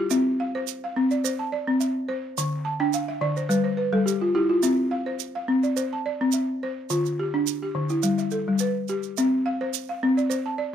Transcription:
0.00 balafon G4
0.10 balafon C4 E5, shaker
0.40 balafon F5
0.55 balafon C5
0.67 shaker
0.84 balafon F5
0.96 balafon C4
1.11 balafon D5, shaker
1.24 balafon C5, shaker
1.39 balafon A5
1.52 balafon D5
1.67 balafon C4
1.80 balafon E5, shaker
2.08 balafon C5
2.38 balafon D3, shaker
2.65 balafon A5
2.80 balafon D4 G5
2.93 balafon F5, shaker
3.08 balafon E5
3.21 balafon D3 D5
3.37 balafon C5, shaker
3.49 balafon G3 B4, shaker
3.64 balafon C5
3.77 balafon B4
3.93 balafon G3 A4
4.06 balafon G4, shaker
4.21 balafon F4
4.35 balafon E4 G4
4.49 balafon F4
4.63 balafon C4 E5, shaker
4.91 balafon F5
5.06 balafon C5
5.19 shaker
5.35 balafon F5
5.48 balafon C4
5.63 balafon D5, shaker
5.76 balafon C5, shaker
5.93 balafon A5
6.06 balafon D5
6.21 balafon C4
6.32 balafon E5, shaker
6.63 balafon C5
6.90 balafon D3 F4, shaker
7.06 shaker
7.19 balafon G4
7.34 balafon D4
7.47 shaker
7.62 balafon G4
7.75 balafon D3
7.89 balafon E4, shaker
8.03 balafon G3, shaker
8.18 balafon E5, shaker
8.31 balafon A4, shaker
8.48 balafon G3
8.59 balafon B4, shaker
8.88 balafon G4, shaker
9.03 shaker
9.17 balafon C4 E5, shaker
9.46 balafon F5
9.61 balafon C5
9.74 shaker
9.89 balafon F5
10.03 balafon C4
10.17 balafon D5, shaker
10.30 balafon C5, shaker
10.46 balafon A5
10.58 balafon D5

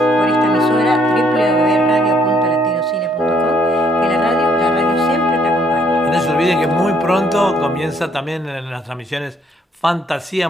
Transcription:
Already playing: bassoon B2, french horn D#4, oboe G#4, clarinet B4, flute A5
0.54 oboe F#4
1.34 french horn D#4, oboe D#4, clarinet D#5, flute A5
3.18 bassoon E2, french horn B3, oboe G#4, clarinet E5, flute G#5

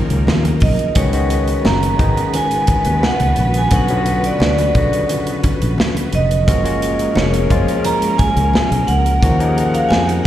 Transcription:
Already playing: string section C#3 D#3 A#3 D#4 A#4, tine electric piano D#3 F3 F#3 A#3 C#4 F4
0.10 fingered electric bass C#2, closed hi-hat
0.27 fingered electric bass D#2, snare, high conga
0.45 closed hi-hat, high conga
0.60 fingered electric bass B1, vibraphone D#5, kick, open hi-hat
0.79 closed hi-hat
0.95 fingered electric bass C#2, string section C#3 G#3 B3 F#4 B4, tine electric piano D#3 G#3 B3 C#4 F#4, vibraphone C#5, kick, closed hi-hat, muted conga
1.13 tine electric piano D#3 G#3 B3 C#4 F#4, closed hi-hat
1.30 closed hi-hat
1.48 closed hi-hat
1.65 fingered electric bass F#1, vibraphone A#5, snare, high conga
1.83 closed hi-hat
1.99 fingered electric bass G#1, tine electric piano D#3 G#3 B3 C#4 D#4, kick, closed hi-hat
2.17 closed hi-hat
2.34 vibraphone G#5, closed hi-hat, muted conga
2.51 closed hi-hat
2.67 muted fingered electric bass stroke, kick, closed hi-hat, muted conga
2.85 fingered electric bass D#2, closed hi-hat
3.03 vibraphone F#5, snare, high conga
3.20 fingered electric bass C#2, closed hi-hat, high conga
3.36 fingered electric bass A#1, closed hi-hat
3.54 vibraphone G#5, closed hi-hat
3.71 fingered electric bass B1, string section B2, tine electric piano D3 F#3 B3 C#4 F#4, kick, closed hi-hat
3.75 vibraphone F#5
3.88 tine electric piano D3 F#3 B3 C#4 F4, closed hi-hat
3.98 tine electric piano F#4
4.06 closed hi-hat
4.24 vibraphone D5, closed hi-hat
4.40 fingered electric bass D2, snare, high conga
4.45 vibraphone D5
4.58 closed hi-hat
4.75 fingered electric bass B1, tine electric piano C#3 D3 F#3 B3 F#4, kick, closed hi-hat
4.93 closed hi-hat
5.09 closed hi-hat, muted conga
5.27 closed hi-hat
5.44 muted fingered electric bass stroke, kick, closed hi-hat, muted conga, low conga
5.62 fingered electric bass A#1, closed hi-hat
5.78 snare, high conga
5.95 closed hi-hat, high conga
6.12 fingered electric bass F1, vibraphone D#5, closed hi-hat
6.31 closed hi-hat
6.47 fingered electric bass F#1, tine electric piano F3 G#3 A#3 C#4 F#4, string section G#3 C#4 G#4 A#4, kick, closed hi-hat
6.63 tine electric piano G#3 A#3 C#4 F4 F#4, closed hi-hat
6.82 closed hi-hat
6.99 closed hi-hat
7.15 fingered electric bass F1, vibraphone C#5, snare, high conga
7.34 closed hi-hat
7.49 fingered electric bass F#1, tine electric piano F3 G#3 A#3 C#4 F4, kick, closed hi-hat
7.68 closed hi-hat
7.85 vibraphone A#5, closed hi-hat, muted conga
8.02 closed hi-hat
8.18 vibraphone G#5, muted fingered electric bass stroke, kick, closed hi-hat, muted conga
8.37 fingered electric bass C#2, closed hi-hat
8.54 snare, high conga
8.71 fingered electric bass B1, closed hi-hat, high conga
8.87 fingered electric bass C#2, vibraphone F#5, closed hi-hat
9.06 closed hi-hat
9.21 fingered electric bass D#2, string section D#3 D#4 F#5, tine electric piano F3 A#3 C#4 D#4 F#4, kick, closed hi-hat, muted conga
9.39 tine electric piano F3 A#3 C#4 D#4 G4, closed hi-hat
9.47 tine electric piano G#4
9.58 closed hi-hat
9.74 vibraphone F5, closed hi-hat
9.89 fingered electric bass F2, vibraphone G#5, snare, high conga
10.09 closed hi-hat
10.24 vibraphone F#5

